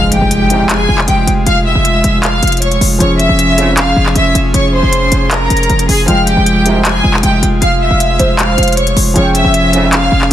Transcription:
Already playing: F1 F3 G#3 F4, impact
0.12 G4 G5, closed hi-hat
0.21 F1
0.31 closed hi-hat
0.50 C2 G#2 C3, closed hi-hat
0.69 G#4 G#5, clap, closed hi-hat
0.89 F1
0.98 clap
1.08 F1 G4 G5, closed hi-hat
1.27 F1, closed hi-hat
1.46 F1 F5 F6, closed hi-hat
1.66 E5 E6
1.75 F1
1.85 closed hi-hat
2.04 F1, closed hi-hat
2.23 F5 F6, clap, closed hi-hat
2.43 F1, closed hi-hat
2.47 closed hi-hat
2.52 closed hi-hat
2.57 closed hi-hat
2.62 C#5 C#6, closed hi-hat
2.71 closed hi-hat
2.81 F1, open hi-hat
2.98 F1 F3 C#4 F4 G#4 C#5 C#6, closed hi-hat
3.19 E5 E6, closed hi-hat
3.29 F1
3.39 closed hi-hat
3.58 F2 G#2 C#3, closed hi-hat
3.77 F5 F6, clap, closed hi-hat
3.96 F1
4.06 clap
4.16 F1 E5 E6, closed hi-hat
4.35 F1, closed hi-hat
4.54 F1 C#5 C#6, closed hi-hat
4.74 C5 C6
4.83 F1
4.93 closed hi-hat
5.12 F1, closed hi-hat
5.31 A#4 A#5, clap, closed hi-hat
5.50 F1, closed hi-hat
5.57 closed hi-hat
5.63 closed hi-hat
5.70 F1, closed hi-hat
5.79 closed hi-hat
5.89 F1 G#4 G#5, open hi-hat
6.06 F1 F3 G#3 F4 F5 G5 F6, closed hi-hat
6.27 G4 G5, closed hi-hat
6.37 F1
6.46 closed hi-hat
6.66 C2 G#2 C3, closed hi-hat
6.85 G#4 G#5, clap, closed hi-hat
7.04 F1
7.14 clap
7.23 F1 G4 G5, closed hi-hat
7.43 F1, closed hi-hat
7.62 F1 F5 F6, closed hi-hat
7.82 E5 E6
7.91 F1
8.00 closed hi-hat
8.19 F1 C5, closed hi-hat
8.38 F5 F6, clap, closed hi-hat
8.58 F1, closed hi-hat
8.63 closed hi-hat
8.68 closed hi-hat
8.72 closed hi-hat
8.77 C#5 C#6, closed hi-hat
8.87 closed hi-hat
8.96 F1, open hi-hat
9.14 F1 F3 C#4 F4 G#4 C#5 G5 C#6, closed hi-hat
9.35 E5 E6, closed hi-hat
9.45 F1
9.54 closed hi-hat
9.73 F2 G#2 C#3, closed hi-hat
9.92 F5 F6, clap, closed hi-hat
10.12 F1
10.21 clap

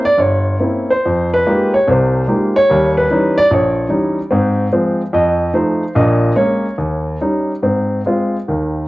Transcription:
0.05 D5
0.18 G1 C#5
0.59 A#3 C4 C#4 E4
0.90 C5
1.06 F2
1.34 B4
1.46 G#3 A#3 D#4 F4 G4
1.74 C#5
1.87 C2 C3 C5
2.28 G#3 A#3 D#4 F4 G4
2.56 C#5
2.70 D#2 G3
2.97 B4
3.10 E3 G3 C#4 D#4
3.38 D5
3.51 A#1 C#5
3.89 E3 G3 C#4 D#4
4.31 G#2 C4
4.73 F3 G#3 C4
5.13 F2 D#5
5.54 F3 A3 D#4 C5
5.95 A#1 A#2 D#5
6.36 G#3 A#3 C#4 C#5
6.78 D#2
7.21 G3 C#4 D#4
7.63 G#2 C4
8.06 G#3 C4 F4
8.48 D#2 D#3

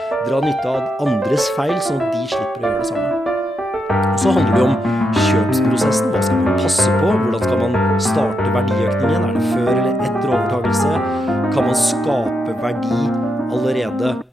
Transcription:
Already playing: A4 E5
0.11 A#4 D5
0.43 G5
0.58 F5
0.74 G4 E5
1.06 D5
1.22 C5
1.38 A4 C#5
1.69 G4 D5
1.85 F4
2.00 E4 E5
2.32 G4 C#5
2.63 F4 D5
2.79 E4
2.95 D4 E5
3.11 E4
3.26 F4 D5
3.58 G4
3.74 A4
3.90 G2 G4 A#4
4.21 F2
4.37 G2
4.53 A2 F4 D5
4.85 A#2
5.00 A2
5.16 G2 D#4 D#5
5.49 C3
5.65 A#2
5.81 A2 A4 C5
6.14 G2
6.30 F2
6.46 F#2 D5
6.78 G2 C5
6.94 A#4
7.10 A2 A4
7.41 F#2 C5
7.74 G2 A#4
7.90 A4
8.05 A2 G4
8.22 A4
8.38 G2 A#4
8.71 C5
8.88 D5
9.03 G2 A#3 F4 A#4
9.35 A#2 D#4
9.52 F4
9.67 C3 G3 G4 D#5
9.99 A#2 G#4
10.15 G4
10.31 G#2 G#3 F4 F5
10.64 G2 A#3 A#4
10.79 G#4
10.95 F2 C4 G4
11.28 G#2 F4
11.44 D#4
11.60 A#2 A#3 G4 D#5
11.76 D4
11.92 D#4
12.08 F4
12.26 D#4
12.58 D4
12.75 C4
12.91 A#2 A#3 F4 F5
13.06 C4
13.23 D4
13.39 D#4
13.55 D4
13.88 C4
14.05 A#3

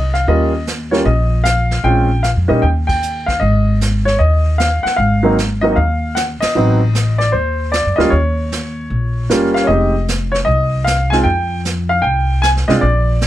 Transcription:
Already playing: C2 D#5
0.14 F5, snare
0.27 D#2 G3 A#3 C#4 F4 D#5, brush sweep
0.67 snare, hi-hat pedal
0.91 G3 A#3 C#4 F4 C#5, snare
1.05 A#1 D#5, brush sweep
1.44 F5, snare, hi-hat pedal
1.71 snare
1.84 A#1 G#3 C4 C#4 F4 G5, brush sweep
2.23 F5, snare, hi-hat pedal
2.36 F2
2.48 A#2 G3 A#3 C#4 D#4 D#5
2.62 D#2 G5, brush sweep
2.87 G5, kick, ride
3.02 hi-hat pedal
3.26 F5, kick, snare
3.40 G#1 D#5, brush sweep
3.81 snare, hi-hat pedal
4.05 C#5, snare
4.19 D#2 D#5, brush sweep
4.58 F5, snare, hi-hat pedal
4.83 F#5, muted upright bass stroke, snare
4.96 G#1 F5, brush sweep
5.23 F#3 A#3 C4 D#4
5.38 snare, hi-hat pedal
5.61 F#3 A#3 C4 D#4 D#5
5.72 D#5 F5
5.76 D#2, brush sweep
6.15 F#5, snare, hi-hat pedal
6.41 D#5, muted upright bass stroke, snare, ride
6.55 A1 F#3 B3 C4 D#4, brush sweep
6.95 snare, hi-hat pedal
7.18 D5, snare
7.32 D#2 C5, brush sweep
7.72 D5, snare, hi-hat pedal
7.86 F#2
7.96 D2 G3 A#3 C#4 D#5, snare
8.00 F4
8.10 D#2 C#5, brush sweep
8.52 snare, hi-hat pedal
8.90 A#1, brush sweep
9.30 F#1 G3 A#3 C#4 F4, snare, hi-hat pedal
9.54 F5, snare
9.64 C#5 D#5
9.68 F1 G#3 C4 D#4 G4, brush sweep
10.08 snare, hi-hat pedal
10.32 C#5, snare
10.45 C2 D#5, brush sweep
10.84 F5, snare, hi-hat pedal
11.10 G#3 C4 D#4 F4 G#5, snare
11.24 F2 G5, brush sweep
11.65 snare, hi-hat pedal
11.89 F5
12.02 C2 G5, brush sweep
12.42 G#5, snare, hi-hat pedal
12.57 snare
12.68 C2 G#3 C4 D4 F4 D#5, snare
12.81 A#1 D5, brush sweep
13.21 snare, hi-hat pedal

